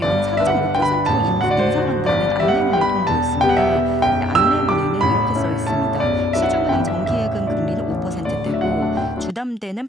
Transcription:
<<
  \new Staff \with { instrumentName = "Grand piano" } { \time 3/4 \key g \major \tempo 4 = 177 d''4 e''16 fis''8. g''16 b''8. | a''4 fis''16 d''16 c''4. | d''4 e''16 fis''8. g''16 b''8. | a''4 g''16 fis''16 e''4. |
\key d \major g''4 e'''4 d'''4 | b''2 a''4 | d''4 e''16 fis''8. g''8 e''8 | e''4 d''4 r4 |
d''8. e''16 fis''4 g''4 | }
  \new Staff \with { instrumentName = "Grand piano" } { \clef bass \time 3/4 \key g \major <g,, g,>4 <d d' b'>4 <d d' b'>4 | <a,,, a,,>4 <d d' fis'>4 <d d' fis'>4 | <g,, g,>4 <g b g'>4 <g b g'>4 | <e,, e,>4 <g b g'>4 <g b g'>4 |
\key d \major <b,,, b,,>4 <g d' g'>4 <g d' g'>4 | <a,,, a,,>4 <a cis' e'>4 <a cis' e'>4 | <b,,, b,,>4 <fis b d'>4 <g,, g, e b d'>4 | <a,,, a,,>4 <fis a d'>4 <a,,, a,, e a cis'>4 |
<d,, d,>8 <fis a d'>8 <d,, d,>8 <fis a d'>8 <d,, d,>8 <fis a d'>8 | }
>>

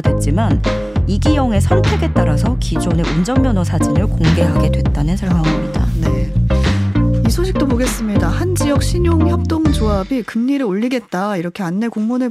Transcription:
<<
  \new Staff \with { instrumentName = "Synth pluck" } { \time 4/4 \key ees \major \tempo 4 = 100 <aes ees' c''>8. r16 <aes ees' c''>8. r16 <aes ees' c''>8 r16 <aes ees' c''>8. <bes d' c''>8~ | <bes d' c''>16 r16 <bes d' f'>8. r16 <bes d' c''>8 r16 <bes d' c''>8. r16 <bes d' c''>16 <g ees' c''>8~ | <g ees' c''>8. r16 <g ees' c''>8. r16 <g ees' c''>8 r16 <g ees' c''>8. <bes d' c''>8~ | <bes d' c''>16 r16 <bes d' c''>8. r16 <bes d' c''>8 r16 <bes d' c''>8. r16 <bes d' f'>8 r16 |
<g ees' d''>8 r2. r8 | }
  \new Staff \with { instrumentName = "Fingered electric bass" } { \clef bass \time 4/4 \key ees \major aes,,4. f,,4 f,,16 aes,,16 ees,8 bes,,8~ | bes,,4. g,,4 g,,16 bes,,16 f,8 c,8~ | c,4. bes,,4 bes,,16 c,16 g,8 bes,,8~ | bes,,4. g,,4 g,,16 bes,,16 f,4 |
ees,8 r2. r8 | }
  \new DrumStaff \with { instrumentName = "Drums" } \drummode { \time 4/4 bd8. bd16 <hc sn>8 bd8 bd4 <hc sn>4 | bd8. bd16 <hc sn>8 bd8 r8 bd8 <hc sn>4 | bd8. bd16 <hc sn>8 bd8 bd4 <hc sn>4 | bd8. bd16 <hc sn>8 bd8 r8 bd8 r4 |
<cymc bd>4 r4 r4 r4 | }
>>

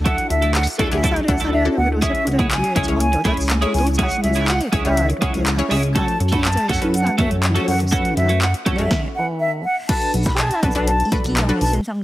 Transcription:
<<
  \new Staff \with { instrumentName = "Flute" } { \time 4/4 \key b \dorian \tempo 4 = 122 fis''8 e''8 fis''16 r8 e''8 r16 fis''16 r16 e''16 r16 fis''16 r16 | e''8 r16 fis''16 gis''8 gis''16 r16 gis''8 b''16 r8. gis''16 r16 | fis''8 e''8 fis''16 r8 e''8 r16 fis''16 r4 r16 | a''8 r16 b''16 a''8 fis''16 r16 fis''8 e''16 r8. fis''16 r16 |
fis''8 e''8 fis''16 r8 e''8 r16 fis''16 r16 e''16 r16 fis''16 r16 | a''8 r16 b''16 a''8 a''16 r16 a''8 b''16 r8. a''16 r16 | }
  \new Staff \with { instrumentName = "Synth pluck" } { \time 4/4 \key b \dorian <d' e' fis' a'>4 r8 <d' e' fis' a'>16 <d' e' fis' gis'>8 r16 <d' e' fis' a'>8 r16 <d' e' fis' a'>8 r16 | <cis' e' gis' cis''>4 r8 <cis' e' gis' cis''>16 <cis' e' gis' cis''>8 r16 <cis' e' gis' cis''>8 r16 <cis' e' gis' cis''>8 r16 | <cis' e' gis' cis''>4 r8 <cis' e' gis' cis''>16 <cis' e' gis' cis''>8 r16 <cis' e' gis' cis''>8 r16 <cis' e' gis' cis''>8 r16 | <cis' fis' a' cis''>4 r8 <cis' fis' a' cis''>16 <cis' fis' a' b'>8 r16 <cis' fis' a' cis''>8 r16 <cis' fis' a' cis''>8 r16 |
<cis' fis' a' b'>4 r8 <cis' fis' a' cis''>16 <cis' fis' a' cis''>16 r2 | <d' fis' a' b'>4 r8 <d' fis' a' b'>16 <d' fis' a' b'>8 r16 <d' fis' a' b'>8 r16 <d' fis' a' b'>8 r16 | }
  \new Staff \with { instrumentName = "Clean electric guitar" } { \time 4/4 \key b \dorian <fis a e' a'>16 r8 <fis a e' a'>16 r8 <fis a e' a'>16 r16 <fis a e' a'>16 r8 <fis a e' a'>16 r4 | <gis cis' e' gis'>16 r8 <gis cis' e' gis'>16 r8 <gis cis' e' gis'>16 r8. <gis cis' e' gis'>16 r8 <gis cis' e' gis'>16 r8 | <gis cis' e' gis'>16 r8 <gis cis' e' gis'>16 r8 <gis cis' e' gis'>16 r8. <gis cis' e' gis'>16 r8. <gis cis' e' gis'>16 r16 | <a cis' fis' a'>16 r8 <a cis' fis' a'>16 r8 <a cis' fis' a'>16 r8. <a cis' fis' a'>16 r8 <a cis' fis' a'>16 r8 |
<a cis' fis' a'>16 r8 <a cis' fis' a'>16 r8 <a cis' fis' a'>16 r2 r16 | r1 | }
  \new Staff \with { instrumentName = "Analog synth bass" } { \clef bass \time 4/4 \key b \dorian d,8 d,4 d,16 d,8. d,16 d,8. d,8~ | d,8 cis,4 cis,16 cis,8. cis,16 cis,8. cis,8~ | cis,8 cis,4 cis,16 cis,8. cis,16 cis,8. cis,8~ | cis,8 fis,4 fis,16 fis,8. fis,16 fis,8. fis,8~ |
fis,8 fis,4 fis,16 fis,16 r2 | r8 b,,4 b,,16 b,,8. b,,16 b,,8. b,,8 | }
  \new DrumStaff \with { instrumentName = "Drums" } \drummode { \time 4/4 <hh bd>16 hh16 hh16 hh16 <hc hh>16 hh16 <hh bd>16 hh16 <hh bd>16 hh16 <hh bd>16 hh16 r4 | <hh bd>16 hh16 hh16 <hh bd>16 <hc hh>16 hh16 <hh bd>16 hh16 hh16 hh16 <hh bd>16 hh16 <hc hh>16 hh16 hho16 hh16 | <hh bd>16 hh16 hh16 hh16 <hc hh>16 hh16 <hh bd>16 hh16 hh16 hh16 <hh bd>16 hh16 <hc hh>16 hh16 hho16 hh16 | <hh bd>16 hh16 hh16 <hh bd>16 <hc hh>16 hh16 <hh bd>16 hh16 hh16 hh16 <hh bd>16 hh16 <hc hh>16 hh16 hho16 hh16 |
<hh bd>16 hh16 hh16 hh16 <hc hh>16 hh16 <hh bd>16 hh16 <bd sn>4 r4 | <cymc hh bd>16 hh16 hh16 <hh bd>16 <hc hh>16 hh16 <hh bd>16 hh16 hh16 hh16 <hh bd>16 hh16 <hc hh>16 hh16 hho16 hh16 | }
>>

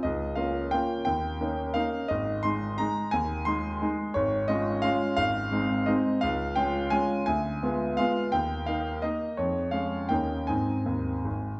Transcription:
<<
  \new Staff \with { instrumentName = "Grand piano" } { \time 3/4 \key aes \major \tempo 4 = 172 ees''4 f''4 g''4 | g''2 f''4 | ees''4 c'''4 bes''4 | aes''4 c'''2 |
des''4 ees''4 f''4 | f''2 ees''4 | f''4 g''4 aes''4 | aes''2 f''4 |
g''4 f''4 ees''4 | des''4 f''4 g''4 | aes''2. | }
  \new Staff \with { instrumentName = "Grand piano" } { \time 3/4 \key aes \major des,4 <bes des' f'>4 <bes des' f'>4 | ees,4 <bes des' ees'>4 <bes des' ees'>4 | aes,,4 <aes ees'>4 <aes ees'>4 | ees,4 <aes ees'>4 <aes ees'>4 |
aes,,4 <aes des' f'>4 <aes des' f'>4 | aes,,4 <aes c' ees'>4 <aes c' ees'>4 | des,4 <aes des' f'>4 <aes des' f'>4 | d,4 <aes b f'>4 <aes b f'>4 |
ees,4 <bes ees'>4 <bes ees'>4 | f,4 <aes des'>4 <ees, bes des' ees'>4 | <aes, c' ees'>4 ees,4 aes,,4 | }
>>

